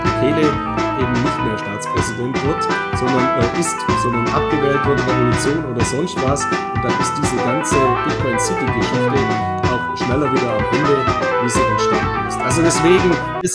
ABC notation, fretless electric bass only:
X:1
M:4/4
L:1/16
Q:"Swing 16ths" 1/4=125
K:Em
V:1 name="Fretless electric bass" clef=bass
A,,,3 F,,, z A,,,3 B,,,3 B,,, z4 | E,,3 E,,6- E,, E,,6 | A,,,3 A,,,4- A,,, B,,,2 B,,,6 | E,,3 E,,6- E,, E,,6 |
A,,,3 A,,,4- A,,, B,,,2 B,,2 A,,2 F,,2 | E,,3 E,,6- E,, E,,6 | A,,,3 A,,,4- A,,, B,,,2 B,,,6 |]